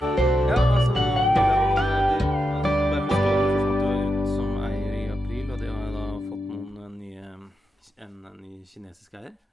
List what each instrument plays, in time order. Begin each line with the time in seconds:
Already playing: upright bass D2, steel-string acoustic guitar D3, honky-tonk piano F#4 A4 D5, pedal steel guitar A4 D5
0.00 pedal steel guitar F#4
0.17 upright bass C2, steel-string acoustic guitar D3 A3 D4 F#4, clean electric guitar C5
0.56 upright bass B1, steel-string acoustic guitar A2, clean electric guitar D5
0.76 clean electric guitar D5
0.95 upright bass A1, steel-string acoustic guitar D3 A3 D4 F#4, clean electric guitar F#5
1.16 clean electric guitar G5
1.35 upright bass G1, steel-string acoustic guitar G2, pedal steel guitar F#4 A4 D5, honky-tonk piano G4 B4 D5
1.54 pedal steel guitar A#4
1.60 pedal steel guitar G4
1.66 pedal steel guitar B4
1.76 steel-string acoustic guitar G3 B3 D4 G4, pedal steel guitar G5
2.20 upright bass D2, steel-string acoustic guitar D3
2.36 pedal steel guitar F5
2.64 steel-string acoustic guitar G3 B3 D4 G4, pedal steel guitar D5
3.09 upright bass G1, steel-string acoustic guitar G2 D3 G3 B3 D4, honky-tonk piano G4 B4, pedal steel guitar G4 B4 D5
3.13 steel-string acoustic guitar G4, honky-tonk piano D5, pedal steel guitar D5